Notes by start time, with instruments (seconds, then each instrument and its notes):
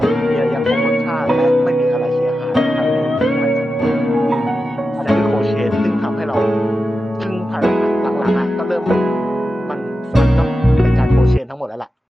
0.01 nylon-string guitar B2 D#3 A#3 C#4, upright piano B3 D#4 A#4 C#5, electric slide guitar A#4
0.64 nylon-string guitar B2 D#3 A#3 C#4, electric slide guitar C#5
1.26 nylon-string guitar B2 D#3, upright piano B3 D#4 C#5 A#5, electric slide guitar B4
1.34 nylon-string guitar C#4
2.54 nylon-string guitar B2 D#3 A#3 C#4, upright piano B3 D#4 A#4 C#5, electric slide guitar D#5
3.17 nylon-string guitar B2 D#3 A#3 C#4, electric slide guitar C#5
3.79 nylon-string guitar B2 D#3, upright piano B3 D#4 A#4
3.83 nylon-string guitar A#3 C#4, upright piano C#5
4.14 upright piano G#5
4.32 upright piano A#5
4.47 upright piano F#5
4.78 upright piano C#5
5.08 nylon-string guitar A2 G#3 C#4 E4, upright piano A3 E4 G#4 C#5
5.71 nylon-string guitar A2 G#3 C#4 E4
6.33 nylon-string guitar A2 G#3, upright piano A3 E4 G#4 C#5
6.39 nylon-string guitar C#4 E4
7.61 nylon-string guitar F#3 B3 E4 G#4, upright piano G#3 E4 F#4 B4
8.24 nylon-string guitar F#3 B3 E4 G#4
8.86 nylon-string guitar F#3 B3, upright piano G#3 E4 F#4
8.90 nylon-string guitar E4 G#4, upright piano B4
10.14 fingered electric bass B1, nylon-string guitar D#3 A#3 C#4, upright piano B3 D#4 A#4 C#5
10.64 fingered electric bass B1
10.78 fingered electric bass A#1, electric slide guitar F#4
11.09 fingered electric bass B1, nylon-string guitar D#3 A#3 C#4